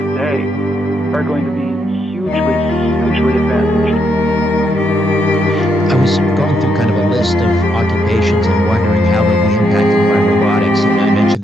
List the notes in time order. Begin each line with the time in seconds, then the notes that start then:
Already playing: G2 D3 B3 G4
0.51 D3
0.96 E3
1.40 F#3
1.82 G3
2.27 D#2 D#3 G3 D#4
2.69 F4
3.11 G4
3.52 G#4
3.94 A#4
4.76 G2 G4
5.58 F4
6.39 D#4
7.21 F2 F3 G#3 F4
7.63 G4
8.02 G#4
8.43 A#4
8.84 C5
9.59 G#2 C4 G#4
10.42 G4
11.19 F4